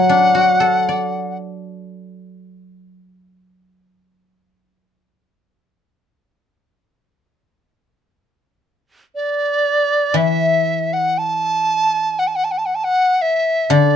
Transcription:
0.00 0.87 A2 soft
0.00 2.98 F#3 soft
0.00 1.37 F#5 medium
0.09 2.21 D4 soft
0.35 2.47 F#4 soft
0.60 2.72 A4 soft
0.89 3.00 D5 soft
9.15 10.18 D5 medium
10.14 13.20 E3 soft
10.14 10.95 E5 medium
10.93 11.20 F#5 medium
11.18 12.21 A5 medium
12.19 12.29 F#5 medium
12.27 12.37 A5 medium
12.36 12.46 F#5 medium
12.44 12.53 A5 medium
12.51 12.60 F#5 medium
12.58 12.67 A5 medium
12.66 12.77 F#5 medium
12.75 12.86 A5 medium
12.84 13.23 F#5 medium
13.22 13.74 E5 medium
13.70 13.96 D3 medium
13.70 13.96 D5 medium

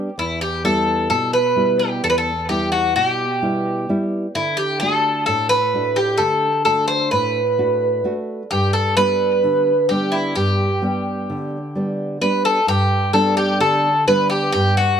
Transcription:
0.00 0.15 G4 medium
0.18 1.07 E2 medium
0.18 0.41 E4 medium
0.41 0.63 G4 medium
0.64 1.38 G3 soft
0.64 1.38 B3 soft
0.64 1.38 E4 soft
0.64 1.09 A4 medium
1.10 2.00 B2 medium
1.10 1.32 A4 medium
1.33 1.79 B4 medium
1.56 2.30 G3 soft
1.56 2.30 B3 soft
1.56 2.31 E4 soft
1.79 2.03 G4 medium
2.03 2.93 E2 medium
2.03 2.09 A4 medium
2.10 2.17 B4 medium
2.18 2.49 A4 medium
2.49 3.23 G3 soft
2.49 3.23 B3 soft
2.49 3.24 E4 soft
2.49 2.71 G4 medium
2.72 2.95 F#4 medium
2.96 3.85 B2 medium
2.96 3.96 G4 medium
3.42 3.88 G3 soft
3.42 3.88 B3 soft
3.42 3.89 E4 soft
3.89 4.26 G3 soft
3.89 4.26 B3 soft
3.89 4.26 E4 soft
4.35 5.25 D3 medium
4.35 4.56 E4 medium
4.57 4.79 G4 medium
4.80 5.55 A3 soft
4.80 5.56 D4 soft
4.80 5.56 F#4 medium
4.80 5.23 A4 medium
5.26 6.17 A2 medium
5.26 5.48 A4 medium
5.49 5.97 B4 medium
5.74 6.48 A3 soft
5.74 6.48 D4 soft
5.74 6.48 F#4 soft
5.96 6.20 G4 medium
6.18 7.09 D3 medium
6.18 6.62 A4 medium
6.65 7.40 A3 soft
6.65 7.40 D4 soft
6.65 7.40 F#4 soft
6.65 6.87 A4 medium
6.88 7.10 C5 medium
7.11 8.02 A2 medium
7.11 8.12 B4 medium
7.58 8.03 A3 soft
7.58 8.04 D4 soft
7.58 8.04 F#4 soft
8.04 8.41 A3 soft
8.04 8.42 D4 soft
8.04 8.42 F#4 soft
8.51 9.41 G2 medium
8.51 8.73 G4 medium
8.73 8.95 A4 medium
8.97 9.71 G3 soft
8.97 9.71 B3 soft
8.97 9.71 D4 soft
8.97 9.88 B4 medium
9.44 10.34 D3 medium
9.89 10.64 G3 soft
9.89 10.65 B3 soft
9.89 10.65 D4 soft
9.89 10.13 G4 medium
10.12 10.34 E4 medium
10.35 11.26 G2 medium
10.35 12.17 G4 medium
10.82 11.56 G3 soft
10.82 11.57 B3 soft
10.82 11.57 D4 soft
11.30 12.19 D3 medium
11.75 12.20 G3 soft
11.75 12.21 B3 soft
11.75 12.21 D4 soft
12.21 12.58 G3 soft
12.21 12.59 B3 soft
12.21 12.59 D4 soft
12.21 12.45 B4 medium
12.45 12.66 A4 medium
12.67 13.57 G2 medium
12.67 13.11 G4 medium
13.13 13.88 G3 medium
13.13 13.88 B3 soft
13.13 13.88 D4 medium
13.13 13.35 A4 medium
13.37 13.59 G4 medium
13.60 14.50 D3 medium
13.60 14.04 A4 medium
14.07 14.81 G3 soft
14.07 14.81 B3 soft
14.07 14.82 D4 soft
14.07 14.29 B4 medium
14.30 14.51 G4 medium
14.52 15.00 G2 medium
14.52 14.74 G4 medium
14.77 15.00 F#4 medium

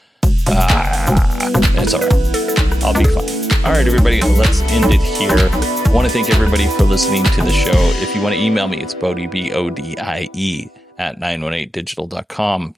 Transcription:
0.23 0.45 E1 medium
0.23 2.09 G3 medium
0.23 2.09 B3 medium
0.23 2.86 E4 medium
0.23 3.94 E4 medium
0.23 3.94 B4 medium
0.23 kick loud
0.23 ride medium
0.23 shaker medium
0.38 shaker soft
0.46 0.68 E1 loud
0.46 open hi-hat loud
0.61 shaker medium
0.69 1.05 F#1 loud
0.69 kick loud
0.69 clap loud
0.69 ride medium
0.69 shaker medium
0.84 shaker soft
0.93 open hi-hat medium
1.04 1.29 E1 loud
1.04 2.79 B4 medium
1.04 shaker medium
1.09 2.86 F#5 medium
1.17 kick loud
1.17 ride medium
1.17 shaker medium
1.31 shaker soft
1.40 open hi-hat loud
1.54 1.76 E1 loud
1.54 cross-stick medium
1.54 shaker medium
1.63 kick loud
1.63 clap loud
1.63 ride medium
1.63 shaker medium
1.78 1.86 E1 loud
1.78 shaker soft
1.87 cross-stick medium
1.87 open hi-hat medium
2.01 2.16 B4 loud
2.01 shaker medium
2.10 2.32 A1 medium
2.10 3.96 A3 medium
2.10 3.96 C#4 medium
2.10 4.74 A4 medium
2.10 kick loud
2.10 ride medium
2.10 shaker medium
2.24 shaker soft
2.34 2.43 A4 medium
2.34 open hi-hat loud
2.48 2.54 A4 medium
2.48 6.62 B5 medium
2.48 shaker medium
2.57 2.93 B1 loud
2.57 kick loud
2.57 clap loud
2.57 ride medium
2.57 shaker medium
2.64 4.68 E5 medium
2.72 cross-stick medium
2.72 shaker soft
2.81 open hi-hat loud
2.95 3.16 C#2 loud
2.95 shaker medium
3.04 3.51 A4 medium
3.04 kick loud
3.04 ride medium
3.04 shaker medium
3.19 shaker soft
3.28 open hi-hat loud
3.42 shaker medium
3.51 kick loud
3.51 clap loud
3.51 ride medium
3.51 shaker medium
3.65 3.96 A1 loud
3.65 cross-stick medium
3.65 shaker soft
3.75 open hi-hat loud
3.89 shaker medium
3.98 4.20 B1 loud
3.98 5.84 B3 medium
3.98 5.84 D4 medium
3.98 5.84 F#4 medium
3.98 6.62 B4 medium
3.98 7.69 D5 medium
3.98 kick loud
3.98 ride medium
3.98 shaker medium
4.12 shaker soft
4.21 4.43 B1 loud
4.21 open hi-hat loud
4.35 shaker medium
4.45 4.80 C2 medium
4.45 kick loud
4.45 clap loud
4.45 ride medium
4.45 shaker medium
4.60 shaker soft
4.68 6.46 F#5 medium
4.68 open hi-hat loud
4.82 5.04 B1 loud
4.82 shaker medium
4.92 kick loud
4.92 ride medium
4.92 shaker medium
5.05 shaker soft
5.15 open hi-hat loud
5.29 5.51 B1 loud
5.29 cross-stick medium
5.29 shaker medium
5.39 kick loud
5.39 clap loud
5.39 ride medium
5.39 shaker medium
5.52 5.61 B1 loud
5.52 shaker soft
5.62 cross-stick medium
5.62 open hi-hat loud
5.76 shaker medium
5.85 6.07 C2 loud
5.85 7.71 C4 medium
5.85 7.73 C4 medium
5.85 7.71 E4 medium
5.85 7.71 G4 medium
5.85 kick loud
5.85 ride medium
5.85 shaker medium
6.00 shaker soft
6.09 open hi-hat loud
6.23 shaker medium
6.32 6.68 D2 loud
6.32 kick loud
6.32 clap loud
6.32 ride medium
6.32 shaker medium
6.42 7.73 G4 medium
6.46 cross-stick medium
6.46 shaker soft
6.56 open hi-hat loud
6.70 7.73 D5 medium
6.70 shaker medium
6.79 kick loud
6.79 ride medium
6.79 shaker medium
6.93 shaker soft
7.03 open hi-hat loud
7.16 shaker medium
7.26 kick loud
7.26 clap loud
7.26 ride medium
7.26 shaker medium
7.40 7.61 G1 loud
7.40 cross-stick medium
7.40 shaker soft
7.49 open hi-hat loud
7.65 shaker medium
7.73 7.95 E1 loud
7.73 9.56 E4 medium
7.73 kick loud
7.73 crash medium
7.82 9.57 B4 medium
7.89 9.57 F#5 medium

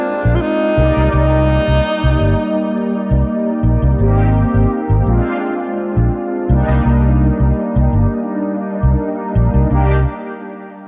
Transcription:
0.00 0.71 G#3 medium
0.00 0.71 C4 medium
0.00 0.37 D4 loud
0.00 0.71 D4 medium
0.00 0.72 F4 medium
0.25 0.36 A#1 medium
0.35 0.43 F4 medium
0.41 1.11 D#4 loud
0.76 0.90 C2 medium
0.76 3.92 G3 loud
0.76 3.92 A#3 medium
0.76 3.93 D#4 loud
0.76 3.93 D5 medium
0.96 1.07 C2 loud
1.12 1.57 C2 medium
1.12 3.23 D#4 loud
1.68 1.79 C2 medium
2.03 2.14 C2 medium
2.20 2.33 G1 medium
3.11 3.22 C2 medium
3.63 3.75 A#1 medium
3.82 3.93 C2 loud
3.98 4.43 G#1 loud
3.98 4.99 A#3 medium
3.98 5.00 C4 medium
3.98 5.00 D#4 medium
3.98 5.01 G4 medium
4.54 4.65 G#1 medium
4.89 5.00 G#1 medium
5.05 5.18 A#1 medium
5.05 6.42 G#3 medium
5.05 6.42 C4 medium
5.05 6.43 D4 medium
5.05 6.43 F4 medium
5.96 6.07 A#1 medium
6.48 6.61 C2 medium
6.48 9.63 G3 medium
6.48 9.64 A#3 medium
6.48 9.64 D4 medium
6.48 9.65 D#4 loud
6.68 6.79 C2 loud
6.85 7.29 C2 medium
7.40 7.50 C2 medium
7.76 7.86 C2 medium
7.92 8.04 G1 medium
8.83 8.93 C2 medium
9.35 9.47 A#1 loud
9.54 9.65 C2 loud
9.69 10.04 C2 medium
9.69 9.97 A#3 medium
9.69 9.98 D4 medium
9.69 9.99 D#4 medium
9.74 9.99 G4 loud

